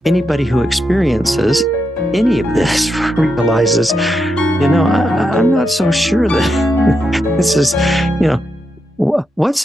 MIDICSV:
0, 0, Header, 1, 7, 480
1, 0, Start_track
1, 0, Tempo, 480000
1, 48, Time_signature, 4, 2, 24, 8
1, 9606, End_track
2, 0, Start_track
2, 0, Title_t, "Violin"
2, 0, Program_c, 0, 40
2, 4369, Note_on_c, 0, 85, 68
2, 4549, Note_off_c, 0, 85, 0
2, 6294, Note_on_c, 0, 86, 63
2, 6472, Note_off_c, 0, 86, 0
2, 7732, Note_on_c, 0, 80, 73
2, 7953, Note_off_c, 0, 80, 0
2, 9606, End_track
3, 0, Start_track
3, 0, Title_t, "Grand piano"
3, 0, Program_c, 1, 0
3, 53, Note_on_c, 1, 73, 58
3, 362, Note_off_c, 1, 73, 0
3, 526, Note_on_c, 1, 80, 46
3, 839, Note_off_c, 1, 80, 0
3, 1482, Note_on_c, 1, 70, 67
3, 1733, Note_on_c, 1, 73, 57
3, 1798, Note_off_c, 1, 70, 0
3, 1949, Note_off_c, 1, 73, 0
3, 1964, Note_on_c, 1, 73, 75
3, 2279, Note_off_c, 1, 73, 0
3, 2443, Note_on_c, 1, 80, 65
3, 2758, Note_off_c, 1, 80, 0
3, 3410, Note_on_c, 1, 70, 80
3, 3650, Note_on_c, 1, 73, 67
3, 3721, Note_off_c, 1, 70, 0
3, 3894, Note_on_c, 1, 75, 81
3, 3961, Note_off_c, 1, 73, 0
3, 4202, Note_off_c, 1, 75, 0
3, 4375, Note_on_c, 1, 81, 62
3, 4616, Note_on_c, 1, 77, 80
3, 4682, Note_off_c, 1, 81, 0
3, 4864, Note_on_c, 1, 78, 62
3, 4923, Note_off_c, 1, 77, 0
3, 5165, Note_off_c, 1, 78, 0
3, 5336, Note_on_c, 1, 73, 76
3, 5561, Note_on_c, 1, 75, 62
3, 5643, Note_off_c, 1, 73, 0
3, 5804, Note_on_c, 1, 74, 71
3, 5877, Note_off_c, 1, 75, 0
3, 6118, Note_off_c, 1, 74, 0
3, 6284, Note_on_c, 1, 81, 60
3, 6526, Note_on_c, 1, 76, 73
3, 6598, Note_off_c, 1, 81, 0
3, 6767, Note_on_c, 1, 78, 60
3, 6839, Note_off_c, 1, 76, 0
3, 7080, Note_off_c, 1, 78, 0
3, 7253, Note_on_c, 1, 73, 76
3, 7491, Note_on_c, 1, 74, 62
3, 7562, Note_off_c, 1, 73, 0
3, 7733, Note_on_c, 1, 73, 78
3, 7801, Note_off_c, 1, 74, 0
3, 7954, Note_off_c, 1, 73, 0
3, 9606, End_track
4, 0, Start_track
4, 0, Title_t, "Vibraphone"
4, 0, Program_c, 2, 11
4, 288, Note_on_c, 2, 65, 50
4, 600, Note_off_c, 2, 65, 0
4, 1245, Note_on_c, 2, 65, 57
4, 1487, Note_on_c, 2, 70, 73
4, 1559, Note_off_c, 2, 65, 0
4, 1799, Note_off_c, 2, 70, 0
4, 2204, Note_on_c, 2, 65, 62
4, 2518, Note_off_c, 2, 65, 0
4, 3161, Note_on_c, 2, 65, 65
4, 3403, Note_on_c, 2, 70, 80
4, 3478, Note_off_c, 2, 65, 0
4, 3718, Note_off_c, 2, 70, 0
4, 4122, Note_on_c, 2, 65, 68
4, 4363, Note_on_c, 2, 66, 66
4, 4438, Note_off_c, 2, 65, 0
4, 4602, Note_on_c, 2, 61, 82
4, 4678, Note_off_c, 2, 66, 0
4, 4918, Note_off_c, 2, 61, 0
4, 5087, Note_on_c, 2, 65, 60
4, 5328, Note_on_c, 2, 69, 78
4, 5400, Note_off_c, 2, 65, 0
4, 5640, Note_off_c, 2, 69, 0
4, 6045, Note_on_c, 2, 64, 63
4, 6288, Note_on_c, 2, 66, 61
4, 6359, Note_off_c, 2, 64, 0
4, 6530, Note_on_c, 2, 61, 75
4, 6600, Note_off_c, 2, 66, 0
4, 6841, Note_off_c, 2, 61, 0
4, 7004, Note_on_c, 2, 64, 62
4, 7243, Note_on_c, 2, 69, 73
4, 7319, Note_off_c, 2, 64, 0
4, 7558, Note_off_c, 2, 69, 0
4, 7723, Note_on_c, 2, 65, 76
4, 7949, Note_off_c, 2, 65, 0
4, 9606, End_track
5, 0, Start_track
5, 0, Title_t, "Clarinet"
5, 0, Program_c, 3, 71
5, 43, Note_on_c, 3, 65, 34
5, 213, Note_off_c, 3, 65, 0
5, 289, Note_on_c, 3, 65, 49
5, 457, Note_off_c, 3, 65, 0
5, 528, Note_on_c, 3, 65, 58
5, 696, Note_off_c, 3, 65, 0
5, 767, Note_on_c, 3, 65, 57
5, 935, Note_off_c, 3, 65, 0
5, 1019, Note_on_c, 3, 65, 62
5, 1183, Note_off_c, 3, 65, 0
5, 1258, Note_on_c, 3, 65, 55
5, 1422, Note_off_c, 3, 65, 0
5, 1496, Note_on_c, 3, 65, 39
5, 1661, Note_off_c, 3, 65, 0
5, 1970, Note_on_c, 3, 63, 41
5, 2137, Note_off_c, 3, 63, 0
5, 2206, Note_on_c, 3, 63, 59
5, 2375, Note_off_c, 3, 63, 0
5, 2450, Note_on_c, 3, 63, 66
5, 2617, Note_off_c, 3, 63, 0
5, 2692, Note_on_c, 3, 63, 66
5, 2858, Note_off_c, 3, 63, 0
5, 2927, Note_on_c, 3, 63, 72
5, 3095, Note_off_c, 3, 63, 0
5, 3169, Note_on_c, 3, 63, 64
5, 3337, Note_off_c, 3, 63, 0
5, 3401, Note_on_c, 3, 63, 48
5, 3572, Note_off_c, 3, 63, 0
5, 3893, Note_on_c, 3, 63, 40
5, 4059, Note_off_c, 3, 63, 0
5, 4133, Note_on_c, 3, 63, 60
5, 4299, Note_off_c, 3, 63, 0
5, 4367, Note_on_c, 3, 63, 80
5, 4535, Note_off_c, 3, 63, 0
5, 4602, Note_on_c, 3, 63, 72
5, 4772, Note_off_c, 3, 63, 0
5, 4848, Note_on_c, 3, 63, 68
5, 5016, Note_off_c, 3, 63, 0
5, 5092, Note_on_c, 3, 63, 62
5, 5258, Note_off_c, 3, 63, 0
5, 5333, Note_on_c, 3, 63, 44
5, 5499, Note_off_c, 3, 63, 0
5, 5817, Note_on_c, 3, 61, 39
5, 5982, Note_off_c, 3, 61, 0
5, 6047, Note_on_c, 3, 61, 53
5, 6216, Note_off_c, 3, 61, 0
5, 6291, Note_on_c, 3, 61, 74
5, 6458, Note_off_c, 3, 61, 0
5, 6526, Note_on_c, 3, 61, 67
5, 6695, Note_off_c, 3, 61, 0
5, 6772, Note_on_c, 3, 61, 66
5, 6939, Note_off_c, 3, 61, 0
5, 7018, Note_on_c, 3, 61, 57
5, 7182, Note_off_c, 3, 61, 0
5, 7263, Note_on_c, 3, 61, 42
5, 7426, Note_off_c, 3, 61, 0
5, 9606, End_track
6, 0, Start_track
6, 0, Title_t, "Cello"
6, 0, Program_c, 4, 42
6, 48, Note_on_c, 4, 53, 52
6, 228, Note_off_c, 4, 53, 0
6, 1243, Note_on_c, 4, 49, 54
6, 1425, Note_off_c, 4, 49, 0
6, 1964, Note_on_c, 4, 53, 65
6, 2145, Note_off_c, 4, 53, 0
6, 3168, Note_on_c, 4, 49, 63
6, 3348, Note_off_c, 4, 49, 0
6, 3894, Note_on_c, 4, 53, 75
6, 4072, Note_off_c, 4, 53, 0
6, 4852, Note_on_c, 4, 57, 60
6, 5030, Note_off_c, 4, 57, 0
6, 5091, Note_on_c, 4, 49, 65
6, 5270, Note_off_c, 4, 49, 0
6, 5330, Note_on_c, 4, 53, 77
6, 5510, Note_off_c, 4, 53, 0
6, 5813, Note_on_c, 4, 52, 64
6, 5991, Note_off_c, 4, 52, 0
6, 6775, Note_on_c, 4, 57, 54
6, 6952, Note_off_c, 4, 57, 0
6, 7010, Note_on_c, 4, 49, 57
6, 7189, Note_off_c, 4, 49, 0
6, 7248, Note_on_c, 4, 52, 82
6, 7428, Note_off_c, 4, 52, 0
6, 7730, Note_on_c, 4, 53, 80
6, 7952, Note_off_c, 4, 53, 0
6, 9606, End_track
7, 0, Start_track
7, 0, Title_t, "Double bass"
7, 0, Program_c, 5, 43
7, 46, Note_on_c, 5, 37, 52
7, 1831, Note_off_c, 5, 37, 0
7, 1969, Note_on_c, 5, 34, 56
7, 3752, Note_off_c, 5, 34, 0
7, 3893, Note_on_c, 5, 42, 65
7, 5674, Note_off_c, 5, 42, 0
7, 5808, Note_on_c, 5, 38, 58
7, 7592, Note_off_c, 5, 38, 0
7, 7736, Note_on_c, 5, 37, 61
7, 7956, Note_off_c, 5, 37, 0
7, 9606, End_track
0, 0, End_of_file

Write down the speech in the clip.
anybody who experiences any of this realizes, you know, I, am not so sure that this is, you know, wh- what's